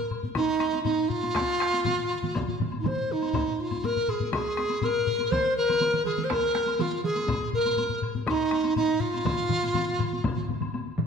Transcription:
0.00 0.11 A#4 medium
0.11 taiko low-mid medium
0.11 high woodblock soft
0.23 taiko low-mid medium
0.23 taiko high soft
0.35 0.82 D#4 medium
0.35 taiko rim medium
0.35 taiko medium
0.35 taiko high medium
0.35 high woodblock soft
0.60 taiko rim medium
0.60 taiko high soft
0.73 taiko high soft
0.73 high woodblock soft
0.84 1.10 D#4 medium
0.84 taiko low-mid medium
0.84 taiko high medium
0.84 high woodblock soft
1.09 2.58 F4 medium
1.09 taiko low-mid medium
1.23 taiko high soft
1.23 high woodblock soft
1.35 taiko rim medium
1.35 taiko loud
1.35 taiko high medium
1.35 high woodblock soft
1.60 taiko rim medium
1.72 taiko high soft
1.72 high woodblock soft
1.85 taiko low-mid medium
1.85 taiko mid medium
1.85 taiko high medium
1.85 high woodblock soft
2.09 high woodblock soft
2.23 taiko low-mid medium
2.23 taiko mid medium
2.23 taiko high soft
2.35 taiko medium
2.35 taiko low-mid medium
2.35 taiko mid medium
2.35 taiko high medium
2.35 high woodblock soft
2.48 taiko low-mid medium
2.48 taiko mid medium
2.60 taiko low-mid medium
2.60 taiko mid medium
2.60 taiko high soft
2.72 taiko high soft
2.72 high woodblock soft
2.79 2.88 D#4 soft
2.84 3.13 C5 medium
2.84 taiko low-mid medium
2.84 taiko mid medium
2.84 taiko high medium
2.84 high woodblock soft
3.12 3.62 D#4 medium
3.22 taiko high soft
3.22 high woodblock soft
3.33 taiko loud
3.33 taiko low-mid medium
3.33 taiko high medium
3.33 high woodblock medium
3.60 3.86 F4 medium
3.71 taiko low-mid medium
3.71 taiko high soft
3.71 high woodblock soft
3.84 4.11 A#4 medium
3.84 taiko low-mid medium
3.84 taiko high medium
3.84 high woodblock soft
3.97 taiko low-mid medium
4.08 4.33 G#4 medium
4.08 taiko low-mid medium
4.08 high woodblock soft
4.20 taiko low-mid medium
4.20 taiko high soft
4.33 4.86 G#4 medium
4.33 taiko rim medium
4.33 taiko loud
4.33 taiko high medium
4.33 high woodblock medium
4.57 taiko rim medium
4.57 taiko high soft
4.70 taiko high medium
4.70 high woodblock soft
4.81 5.33 A#4 medium
4.81 taiko low-mid medium
4.81 taiko high medium
4.81 high woodblock soft
5.07 taiko low-mid medium
5.20 taiko high soft
5.20 high woodblock soft
5.31 5.56 C5 loud
5.31 taiko medium
5.31 taiko mid medium
5.31 taiko high medium
5.31 high woodblock medium
5.57 6.03 A#4 loud
5.69 taiko mid medium
5.69 taiko high soft
5.69 high woodblock soft
5.81 taiko mid medium
5.81 taiko high medium
5.81 high woodblock soft
5.94 taiko mid medium
6.05 6.26 G#4 medium
6.05 taiko mid medium
6.05 high woodblock soft
6.18 taiko mid medium
6.18 taiko high medium
6.24 6.33 C5 medium
6.30 6.82 A#4 medium
6.30 taiko rim medium
6.30 taiko medium
6.30 taiko high medium
6.30 high woodblock medium
6.55 taiko rim medium
6.55 taiko high soft
6.67 taiko high medium
6.67 high woodblock soft
6.79 7.04 F4 medium
6.79 taiko mid loud
6.79 taiko high medium
6.79 high woodblock soft
7.04 7.50 G#4 medium
7.04 taiko mid medium
7.16 taiko high medium
7.16 high woodblock soft
7.28 taiko medium
7.28 taiko low-mid loud
7.28 taiko high medium
7.28 high woodblock medium
7.53 8.00 A#4 medium
7.53 taiko low-mid medium
7.65 taiko high medium
7.65 high woodblock soft
7.77 taiko low-mid medium
7.77 taiko high medium
7.77 high woodblock soft
7.89 taiko low-mid medium
8.02 taiko low-mid medium
8.02 high woodblock soft
8.15 taiko low-mid medium
8.15 taiko high medium
8.27 8.74 D#4 medium
8.27 taiko rim medium
8.27 taiko loud
8.27 taiko high medium
8.27 high woodblock medium
8.51 taiko rim medium
8.51 taiko high soft
8.64 taiko high medium
8.64 high woodblock soft
8.76 9.02 D#4 medium
8.76 taiko low-mid medium
8.76 taiko high medium
8.76 high woodblock soft
9.00 10.49 F4 medium
9.00 taiko low-mid loud
9.14 taiko high medium
9.14 high woodblock soft
9.25 taiko loud
9.25 taiko low-mid loud
9.25 taiko mid loud
9.25 taiko high medium
9.25 high woodblock medium
9.49 taiko low-mid loud
9.49 taiko mid loud
9.63 taiko high medium
9.63 high woodblock soft
9.74 taiko low-mid loud
9.74 taiko mid medium
9.74 taiko high medium
9.74 high woodblock soft
9.99 taiko low-mid loud
9.99 taiko mid medium
9.99 high woodblock soft
10.13 taiko high medium
10.24 taiko loud
10.24 taiko low-mid medium
10.24 taiko mid medium
10.24 taiko high medium
10.24 high woodblock medium
10.37 taiko low-mid medium
10.37 taiko mid medium
10.49 taiko low-mid medium
10.49 taiko mid medium
10.49 taiko high soft
10.61 taiko low-mid medium
10.61 taiko mid medium
10.61 taiko high medium
10.61 high woodblock soft
10.74 taiko high medium
10.74 high woodblock medium
10.98 taiko low-mid loud
10.98 taiko mid loud

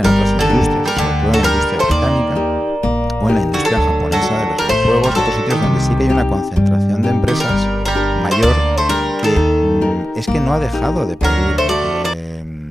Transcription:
0.03 0.69 G1 medium
0.03 0.49 G3 medium
0.03 0.37 G3 medium
0.03 0.37 A#4 medium
0.39 0.82 D3 medium
0.39 0.83 A4 medium
0.49 0.87 A#3 medium
0.49 0.87 D4 soft
0.49 0.87 G4 soft
0.85 0.96 G3 medium
0.85 0.97 A#4 medium
0.96 1.62 D2 medium
0.96 1.42 D3 medium
0.96 1.31 D3 medium
0.96 1.30 G4 medium
1.33 1.43 F#3 medium
1.33 1.44 A4 medium
1.43 1.76 G3 medium
1.43 1.81 D4 medium
1.43 1.81 G4 soft
1.43 1.81 A#4 medium
1.43 1.80 A#4 medium
1.79 1.90 A3 medium
1.79 1.91 C5 medium
1.89 2.55 D#2 loud
1.89 2.35 D#3 medium
1.89 3.26 A#3 medium
1.89 3.26 D5 medium
2.35 2.73 D#4 soft
2.35 2.74 G4 soft
2.35 2.74 A#4 medium
2.83 3.49 A#1 medium
2.83 3.28 A#3 medium
3.28 3.66 D#4 soft
3.28 3.67 G4 soft
3.28 3.67 A#4 medium
3.54 3.64 D3 medium
3.54 3.65 F#4 medium
3.65 4.08 F#3 medium
3.65 4.11 A4 medium
3.76 4.42 D2 medium
3.76 4.21 D3 medium
4.12 4.56 F#3 medium
4.12 4.55 A4 medium
4.22 4.60 D4 soft
4.22 4.60 F#4 soft
4.22 4.60 A4 medium
4.58 4.69 G3 medium
4.58 4.69 A#4 medium
4.68 5.35 A1 medium
4.68 5.14 A3 medium
4.68 5.02 A3 medium
4.68 5.03 C5 medium
5.04 5.16 G3 medium
5.04 5.15 A#4 medium
5.15 5.50 F#3 medium
5.15 5.53 D4 medium
5.15 5.53 F#4 soft
5.15 5.52 A4 medium
5.15 5.54 A4 medium
5.50 6.17 D#3 medium
5.50 6.17 G4 medium
5.62 6.29 C2 medium
5.62 6.08 C3 medium
6.09 6.47 C4 medium
6.09 6.47 D#4 soft
6.09 6.47 G4 medium
6.56 7.22 G2 medium
6.56 7.01 G3 medium
7.03 7.40 C4 soft
7.03 7.41 D#4 soft
7.03 7.41 G4 medium
7.28 7.38 D#3 medium
7.28 7.38 G4 medium
7.40 7.83 G3 medium
7.40 7.82 A#4 medium
7.49 8.15 G1 loud
7.49 7.94 G3 medium
7.86 8.30 G3 medium
7.86 8.31 A#4 medium
7.95 8.33 D4 soft
7.95 8.33 G4 soft
7.95 8.34 A#4 medium
8.31 8.43 A3 medium
8.31 8.42 C5 medium
8.42 9.08 D2 medium
8.42 8.88 D3 medium
8.42 8.76 A#3 medium
8.42 8.75 D5 medium
8.78 8.89 A3 medium
8.78 8.89 C5 medium
8.89 9.22 G3 medium
8.89 9.26 D4 soft
8.89 9.27 G4 soft
8.89 9.22 A#4 medium
8.89 9.27 A#4 medium
9.23 9.90 D#3 medium
9.23 9.90 A4 medium
9.36 10.01 D#2 medium
9.36 9.81 D#3 medium
9.81 10.19 D#4 soft
9.81 10.19 G4 soft
9.81 10.20 A#4 medium
10.27 10.94 A#1 medium
10.27 10.74 A#3 medium
10.73 11.12 D#4 soft
10.73 11.12 G4 soft
10.73 11.12 A#4 soft
11.21 11.87 D2 medium
11.21 11.67 D3 medium
11.21 11.55 F#3 medium
11.21 11.56 A#4 medium
11.58 11.69 A3 medium
11.58 11.69 C5 medium
11.68 12.03 A3 medium
11.68 12.06 D4 soft
11.68 12.06 F#4 soft
11.68 12.06 A4 medium
11.68 12.02 D5 loud
12.04 12.13 A#3 medium
12.04 12.13 D5 medium

